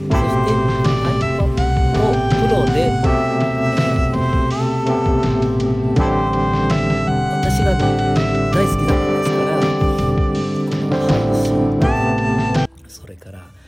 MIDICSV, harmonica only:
0, 0, Header, 1, 2, 480
1, 0, Start_track
1, 0, Tempo, 731707
1, 73, Time_signature, 4, 2, 24, 8
1, 8302, End_track
2, 0, Start_track
2, 0, Title_t, "Harmonica"
2, 0, Program_c, 0, 22
2, 84, Note_on_c, 0, 64, 68
2, 84, Note_on_c, 0, 69, 68
2, 84, Note_on_c, 0, 72, 97
2, 126, Note_off_c, 0, 69, 0
2, 140, Note_off_c, 0, 64, 0
2, 562, Note_on_c, 0, 74, 99
2, 572, Note_off_c, 0, 72, 0
2, 796, Note_off_c, 0, 74, 0
2, 800, Note_on_c, 0, 76, 93
2, 905, Note_off_c, 0, 76, 0
2, 1041, Note_on_c, 0, 78, 105
2, 1404, Note_on_c, 0, 79, 114
2, 1414, Note_off_c, 0, 78, 0
2, 1760, Note_on_c, 0, 78, 98
2, 1770, Note_off_c, 0, 79, 0
2, 2004, Note_on_c, 0, 76, 114
2, 2014, Note_off_c, 0, 78, 0
2, 2721, Note_on_c, 0, 72, 95
2, 2731, Note_off_c, 0, 76, 0
2, 2957, Note_off_c, 0, 72, 0
2, 2962, Note_on_c, 0, 69, 89
2, 3652, Note_off_c, 0, 69, 0
2, 3940, Note_on_c, 0, 64, 68
2, 3940, Note_on_c, 0, 69, 68
2, 3940, Note_on_c, 0, 72, 97
2, 3980, Note_off_c, 0, 69, 0
2, 3993, Note_off_c, 0, 64, 0
2, 4409, Note_on_c, 0, 76, 106
2, 4418, Note_off_c, 0, 72, 0
2, 4650, Note_on_c, 0, 78, 125
2, 4659, Note_off_c, 0, 76, 0
2, 5361, Note_on_c, 0, 76, 109
2, 5371, Note_off_c, 0, 78, 0
2, 5598, Note_on_c, 0, 74, 96
2, 5608, Note_off_c, 0, 76, 0
2, 7036, Note_off_c, 0, 74, 0
2, 7759, Note_on_c, 0, 81, 116
2, 8210, Note_off_c, 0, 81, 0
2, 8243, Note_on_c, 0, 79, 99
2, 8302, Note_off_c, 0, 79, 0
2, 8302, End_track
0, 0, End_of_file